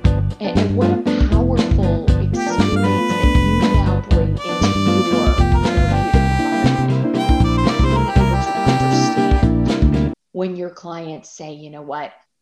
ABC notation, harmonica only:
X:1
M:4/4
L:1/16
Q:"Swing 16ths" 1/4=118
K:Gmix
V:1 name="Harmonica"
z16 | z2 G _B d f =B8 z2 | z2 d8 G _B F2 G2- | G6 z2 g2 d c d c _B G |
_B G G8 z6 |]